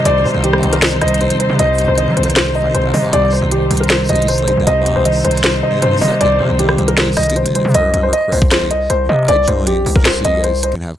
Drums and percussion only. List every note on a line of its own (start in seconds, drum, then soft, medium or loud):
0.05 closed hi-hat loud
0.44 closed hi-hat medium
0.53 cross-stick medium
0.63 closed hi-hat soft
0.73 closed hi-hat medium
0.82 snare loud
0.82 closed hi-hat medium
1.01 cross-stick medium
1.01 closed hi-hat medium
1.08 closed hi-hat medium
1.14 closed hi-hat medium
1.21 closed hi-hat soft
1.30 closed hi-hat medium
1.40 closed hi-hat medium
1.59 closed hi-hat loud
1.78 closed hi-hat medium
1.98 closed hi-hat medium
2.17 closed hi-hat medium
2.23 closed hi-hat medium
2.30 closed hi-hat medium
2.36 snare loud
2.36 closed hi-hat medium
2.75 closed hi-hat medium
2.94 open hi-hat medium
3.13 closed hi-hat medium
3.51 closed hi-hat medium
3.71 closed hi-hat medium
3.71 open hi-hat medium
3.77 closed hi-hat medium
3.84 closed hi-hat soft
3.90 snare loud
3.90 closed hi-hat medium
4.09 closed hi-hat medium
4.16 closed hi-hat medium
4.22 closed hi-hat soft
4.28 closed hi-hat medium
4.38 closed hi-hat soft
4.48 closed hi-hat medium
4.67 closed hi-hat loud
4.86 closed hi-hat medium
5.05 closed hi-hat medium
5.25 closed hi-hat medium
5.31 closed hi-hat medium
5.37 closed hi-hat medium
5.44 snare loud
5.44 closed hi-hat medium
5.82 closed hi-hat medium
6.01 open hi-hat medium
6.21 closed hi-hat loud
6.59 closed hi-hat medium
6.69 cross-stick medium
6.78 closed hi-hat soft
6.88 closed hi-hat medium
6.97 snare loud
6.97 closed hi-hat medium
7.17 cross-stick medium
7.17 closed hi-hat medium
7.23 closed hi-hat medium
7.30 closed hi-hat medium
7.36 closed hi-hat soft
7.46 closed hi-hat medium
7.55 closed hi-hat medium
7.74 closed hi-hat loud
7.94 closed hi-hat medium
8.13 closed hi-hat medium
8.32 open hi-hat medium
8.42 kick medium
8.51 snare loud
8.51 closed hi-hat medium
8.71 closed hi-hat medium
8.90 closed hi-hat medium
9.28 closed hi-hat medium
9.48 closed hi-hat medium
9.67 closed hi-hat medium
9.86 open hi-hat medium
9.96 kick medium
10.05 snare loud
10.05 closed hi-hat medium
10.25 closed hi-hat medium
10.44 closed hi-hat medium
10.63 closed hi-hat medium